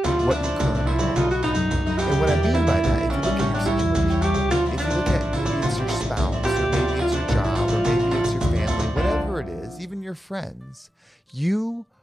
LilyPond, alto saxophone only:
\new Staff \with { instrumentName = "Alto saxophone" } { \time 4/4 \key d \minor \tempo 4 = 108 f'8 d'4 e'8 f'16 fis'16 dis'4 g'8~ | g'8 e'4 cis'8. d'16 e'4 g'8 | f'8 d'4 e'8 f'16 g'16 r4 g'8~ | g'8 f'16 d'8 e'16 f'2 r8 |
d'8 r2. r8 | }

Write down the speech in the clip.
what you currently are. And what I mean by that, if you look at your situation, if you look at maybe it's your spouse or maybe it's your job or maybe it's your family, whatever it is, even your friends, you